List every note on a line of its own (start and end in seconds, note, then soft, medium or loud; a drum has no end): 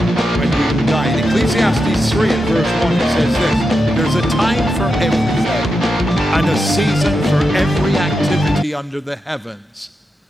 0.00 0.16 A#1 loud
0.00 crash medium
0.09 0.15 A#2 medium
0.09 0.15 F3 medium
0.16 0.34 A#1 medium
0.16 0.33 A#2 medium
0.16 0.33 F3 medium
0.16 0.34 A#3 loud
0.16 snare loud
0.16 crash medium
0.34 0.52 D#2 medium
0.34 0.43 A#2 medium
0.34 0.42 F3 medium
0.34 kick medium
0.34 crash medium
0.43 0.52 A#2 medium
0.43 0.52 F3 medium
0.43 snare soft
0.52 0.70 D1 medium
0.52 0.69 D2 loud
0.52 0.68 A2 medium
0.52 0.69 D3 loud
0.52 kick loud
0.52 crash medium
0.70 0.87 C2 medium
0.70 0.78 D2 medium
0.70 0.77 A2 medium
0.70 kick medium
0.70 crash medium
0.78 0.86 D2 medium
0.78 0.87 A2 medium
0.87 1.04 D2 medium
0.87 1.04 D2 loud
0.87 1.04 A2 medium
0.87 snare loud
0.87 crash medium
0.92 1.01 A5 loud
1.03 1.22 D1 loud
1.03 1.13 D2 medium
1.03 1.13 A2 medium
1.03 1.15 F5 loud
1.03 crash medium
1.14 1.23 D2 medium
1.14 1.23 A2 medium
1.14 1.25 D5 medium
1.22 1.40 D1 medium
1.22 1.40 D2 medium
1.22 1.39 A2 medium
1.22 crash medium
1.27 1.38 C5 loud
1.38 1.58 D1 loud
1.38 1.49 D2 medium
1.38 1.49 A2 medium
1.38 1.48 A4 loud
1.38 kick medium
1.38 crash medium
1.50 1.58 D2 medium
1.50 1.58 A2 medium
1.50 1.60 F4 medium
1.58 1.76 D1 loud
1.58 1.75 D2 medium
1.58 1.75 A2 medium
1.58 1.72 D4 medium
1.58 snare loud
1.58 crash medium
1.74 1.93 D1 medium
1.74 1.84 D2 medium
1.74 1.84 A2 medium
1.74 1.89 D4 loud
1.74 kick medium
1.74 crash medium
1.85 1.93 D2 medium
1.85 1.94 A2 medium
1.94 2.11 D1 loud
1.94 2.10 D2 medium
1.94 2.10 A2 medium
1.94 kick loud
1.94 crash medium
2.11 2.28 D1 medium
2.11 2.21 D2 medium
2.11 2.20 A2 medium
2.11 kick medium
2.11 crash medium
2.20 2.28 D2 medium
2.20 2.28 A2 medium
2.20 2.30 A4 medium
2.29 2.46 D1 medium
2.29 2.45 D2 medium
2.29 2.45 A2 medium
2.29 2.42 F4 loud
2.29 snare loud
2.29 crash medium
2.43 2.63 C2 loud
2.43 2.55 A2 medium
2.43 2.54 A4 loud
2.47 2.55 D2 medium
2.47 crash medium
2.56 2.64 D2 medium
2.56 2.64 A2 medium
2.56 2.66 D5 medium
2.64 2.81 A#1 loud
2.64 2.81 A#2 medium
2.64 2.81 F3 medium
2.64 2.81 A#3 loud
2.64 2.77 C5 loud
2.64 crash medium
2.79 2.98 A#1 loud
2.79 2.90 A#2 medium
2.79 2.90 F3 medium
2.79 2.91 A#4 medium
2.79 kick medium
2.79 crash medium
2.91 2.99 A#2 medium
2.91 2.99 F3 medium
2.91 3.01 C5 medium
2.99 3.16 D#1 loud
2.99 3.16 D#2 medium
2.99 3.16 A#2 loud
2.99 3.17 D#3 medium
2.99 3.13 D#5 loud
2.99 snare loud
2.99 crash medium
3.14 3.37 C#2 medium
3.14 3.25 D#2 medium
3.14 3.25 A#2 medium
3.14 3.24 D5 medium
3.19 snare medium
3.24 3.34 D#2 medium
3.24 3.34 A#2 medium
3.24 3.37 C5 medium
3.34 3.52 D1 medium
3.34 3.51 D2 medium
3.34 3.51 A2 loud
3.34 3.52 D3 loud
3.34 3.48 D5 loud
3.34 kick loud
3.34 crash loud
3.34 crash medium
3.49 3.69 C2 medium
3.49 3.60 D2 medium
3.49 3.59 A2 medium
3.49 3.60 A5 loud
3.49 kick medium
3.49 crash medium
3.61 3.69 D2 medium
3.61 3.69 A2 medium
3.61 3.70 F5 medium
3.70 3.87 D2 medium
3.70 3.86 D2 medium
3.70 3.86 A2 loud
3.70 3.88 D5 loud
3.70 snare loud
3.70 crash medium
3.87 4.04 D1 medium
3.87 3.95 D2 medium
3.87 3.95 A2 medium
3.87 crash medium
3.96 4.04 D2 medium
3.96 4.04 A2 medium
3.96 snare soft
4.04 4.22 D1 loud
4.04 4.21 D2 medium
4.04 4.21 A2 medium
4.04 4.18 C6 loud
4.04 crash medium
4.20 4.39 D1 loud
4.20 4.31 D2 medium
4.20 4.31 A2 medium
4.20 4.32 D6 medium
4.20 kick loud
4.20 crash medium
4.32 4.39 D2 medium
4.32 4.39 A2 medium
4.32 4.42 C6 loud
4.40 4.57 D1 medium
4.40 4.56 D2 medium
4.40 4.57 A2 medium
4.40 4.53 A5 loud
4.40 snare loud
4.40 crash medium
4.54 4.65 F5 loud
4.58 4.76 D1 medium
4.58 4.67 D2 medium
4.58 4.66 A2 medium
4.58 kick medium
4.58 crash medium
4.67 4.74 D2 medium
4.67 4.75 A2 medium
4.67 4.77 A5 medium
4.67 snare soft
4.76 4.93 D1 loud
4.76 4.92 D2 medium
4.76 4.92 A2 medium
4.76 4.89 F5 loud
4.76 kick loud
4.76 crash medium
4.90 5.10 D1 medium
4.90 5.02 D2 medium
4.90 5.01 A2 medium
4.90 5.58 F#5 loud
4.90 kick medium
4.90 crash medium
5.02 5.10 D2 medium
5.02 5.10 A2 medium
5.11 5.28 D1 loud
5.11 5.27 D2 medium
5.11 5.27 A2 medium
5.11 snare loud
5.11 crash medium
5.28 5.46 C2 loud
5.28 5.36 D2 medium
5.28 5.36 A2 medium
5.28 crash medium
5.37 5.45 D2 medium
5.37 5.46 A2 medium
5.46 5.63 A#1 medium
5.46 5.62 A#2 loud
5.46 5.62 F3 loud
5.46 5.63 A#3 loud
5.46 crash medium
5.63 5.81 A#1 loud
5.63 5.71 A#2 medium
5.63 5.70 F3 medium
5.63 kick loud
5.63 crash medium
5.72 5.79 A#2 medium
5.72 5.80 F3 medium
5.81 5.99 A#1 medium
5.81 5.97 A#2 medium
5.81 5.97 F3 medium
5.81 5.98 A#3 medium
5.81 snare loud
5.81 crash medium
5.98 6.17 A#1 medium
5.98 6.06 A#2 medium
5.98 6.06 F3 medium
5.98 kick medium
5.98 crash medium
6.07 6.16 A#2 medium
6.07 6.16 F3 medium
6.07 6.18 D6 loud
6.07 snare soft
6.16 6.35 G1 medium
6.16 6.33 G2 medium
6.16 6.32 D3 loud
6.16 6.34 G3 loud
6.16 6.30 A5 loud
6.16 kick loud
6.16 crash medium
6.32 6.52 F#2 loud
6.32 6.42 G2 medium
6.32 6.41 D3 medium
6.32 6.42 D6 loud
6.32 kick medium
6.32 crash medium
6.43 6.51 G2 medium
6.43 6.51 D3 medium
6.43 6.54 A5 loud
6.52 6.68 G2 medium
6.52 6.70 G2 medium
6.52 6.68 D3 loud
6.52 6.66 G5 loud
6.52 snare loud
6.52 crash medium
6.67 6.88 G1 loud
6.67 6.77 G2 medium
6.67 6.77 D3 medium
6.67 6.79 F5 loud
6.67 crash medium
6.78 6.86 G2 medium
6.78 6.87 D3 medium
6.78 6.90 G5 medium
6.87 7.05 G1 loud
6.87 7.03 G2 medium
6.87 7.03 D3 medium
6.87 7.00 F5 loud
6.87 crash medium
7.01 7.13 D3 medium
7.01 7.12 D5 medium
7.05 7.23 G1 loud
7.05 7.13 G2 medium
7.05 kick loud
7.05 crash medium
7.14 7.23 G2 medium
7.14 7.23 D3 medium
7.14 7.25 A4 medium
7.24 7.40 G1 loud
7.24 7.39 G2 medium
7.24 7.39 D3 medium
7.24 7.37 D5 loud
7.24 snare loud
7.24 crash medium
7.39 7.58 G1 medium
7.39 7.49 G2 medium
7.39 7.48 D3 medium
7.39 7.49 A4 loud
7.39 kick medium
7.39 crash medium
7.50 7.57 G2 medium
7.50 7.58 D3 medium
7.50 7.59 G4 loud
7.59 7.76 G1 loud
7.59 7.75 G2 medium
7.59 7.75 D3 loud
7.59 7.77 G4 loud
7.59 kick loud
7.59 crash medium
7.76 7.93 G1 medium
7.76 7.84 G2 medium
7.76 7.83 D3 medium
7.76 kick medium
7.76 crash medium
7.85 7.93 G2 medium
7.85 7.93 D3 medium
7.94 8.11 G1 loud
7.94 8.10 G2 medium
7.94 8.10 D3 medium
7.94 8.07 A5 loud
7.94 snare loud
7.94 crash medium
8.07 8.18 F5 loud
8.12 8.29 G1 loud
8.12 8.19 G2 medium
8.12 8.19 D3 medium
8.12 crash medium
8.19 8.28 G2 medium
8.19 8.28 D3 medium
8.19 8.29 D5 loud
8.19 snare soft
8.29 8.47 G1 loud
8.29 8.45 G2 medium
8.29 8.45 D3 medium
8.29 8.42 G5 loud
8.29 crash loud
8.43 8.54 A5 medium
8.47 8.63 G1 loud
8.47 8.56 G2 medium
8.47 8.56 D3 medium
8.47 kick loud
8.47 crash medium
8.55 8.63 G2 medium
8.55 8.63 D3 medium
8.55 8.63 F5 medium